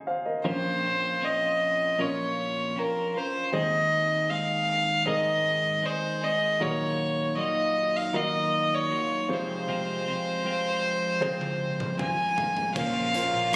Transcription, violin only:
0.46 1.26 C5 medium
1.24 2.03 D#5 medium
2.01 2.80 C#5 medium
2.79 3.19 A#4 medium
3.17 3.54 C5 medium
3.56 4.32 D#5 medium
4.31 5.07 F5 medium
5.09 5.87 D#5 medium
5.86 6.25 C5 medium
6.24 6.64 D#5 medium
6.62 7.38 C#5 medium
7.38 7.98 D#5 medium
7.96 8.18 F5 medium
8.16 8.76 D#5 medium
8.75 9.34 C#5 medium
9.33 12.00 C5 medium
12.01 12.73 G#5 medium
12.76 13.55 F5 medium

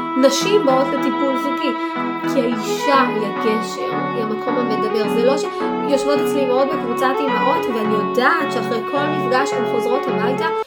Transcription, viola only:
0.00 2.62 E4 loud
2.65 2.79 G#4 loud
2.79 3.09 B4 loud
3.08 3.21 G#4 loud
3.22 3.74 F#4 loud
3.78 4.30 F#4 loud
4.34 4.91 F#4 loud
4.90 5.47 G#4 loud
5.46 5.61 F#4 loud
5.60 5.89 A4 medium
5.88 6.59 G#4 loud
6.58 6.85 F#4 loud
6.86 7.15 F#4 medium
7.14 7.30 A4 loud
7.28 7.58 B4 loud
7.56 7.71 G#4 loud
7.70 8.26 F#4 loud
8.26 8.78 F#4 loud
8.82 9.40 F#4 loud
9.38 9.96 G#4 loud
9.94 10.10 F#4 loud
10.09 10.38 G#4 medium
10.36 10.63 A4 loud

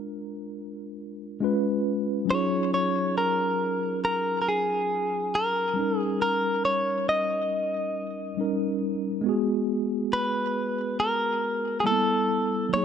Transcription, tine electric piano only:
0.00 1.36 G#3 medium
0.00 1.38 D4 medium
0.00 1.39 F4 medium
0.00 1.40 A#4 medium
1.40 2.28 G#3 medium
1.40 2.26 C#4 medium
1.40 2.29 F4 medium
1.40 2.30 B4 medium
2.25 5.71 F#3 medium
2.25 5.72 C#4 medium
2.25 5.73 D#4 medium
2.31 5.74 F4 medium
2.31 5.75 G#4 medium
5.74 8.32 G3 medium
5.74 8.33 C#4 medium
5.79 8.34 D#4 medium
5.79 8.36 A#4 medium
8.37 9.24 G3 medium
8.37 9.25 C#4 medium
8.37 9.26 D#4 medium
8.37 9.26 A#4 medium
9.21 11.80 G#3 medium
9.21 11.81 B3 medium
9.26 11.82 F#4 medium
9.26 11.84 G#4 medium
11.84 12.72 G3 medium
11.84 11.93 A#3 medium
11.84 12.73 E4 medium
11.84 12.73 A4 medium
11.92 12.75 B3 medium
12.69 12.84 F#3 medium
12.69 12.84 A#3 medium
12.74 12.84 D#4 medium
12.74 12.84 G#4 medium

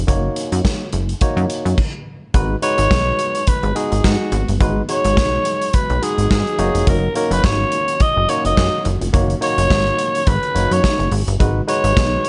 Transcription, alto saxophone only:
2.63 3.50 C#5 loud
3.48 3.78 B4 loud
3.76 4.06 G#4 medium
4.05 4.49 F#4 medium
4.90 5.76 C#5 loud
5.75 6.05 B4 loud
6.03 6.31 G#4 medium
6.32 6.90 G#4 medium
6.88 7.16 A#4 loud
7.17 7.34 A#4 medium
7.32 7.46 B4 loud
7.45 8.03 C#5 loud
8.02 8.31 D#5 loud
8.30 8.45 C#5 loud
8.46 8.83 D#5 loud
9.43 10.30 C#5 loud
10.28 10.74 B4 loud
10.73 11.13 C#5 loud
11.69 12.29 C#5 loud

